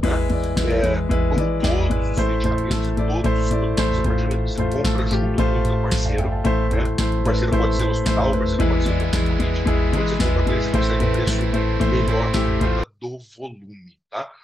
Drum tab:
CC |x---------------|----------------|----------------|----------------|
HH |x-xxxxx-x-x-x-x-|x-xxxxx-x-x-x-x-|x-xxxxx-x-x-x-x-|x-xxxxx-x-x-x-x-|
SD |----o-------o---|----o-------o---|----o-------o---|----o-------o---|
FT |--o----------oo-|--o----------oo-|--o----------oo-|--o----------oo-|
BD |o---o---o---o---|o---o---o---o-o-|----o---o---o---|o---o---o---o---|

CC |----------------|----------------|
HH |x-xxxxx-x-x-x-x-|x-xxxxx-x-x-x-x-|
SD |----o-------o---|----o-------o---|
FT |--o----------oo-|--o----------oo-|
BD |o---o---o---o---|o---o---o---o-o-|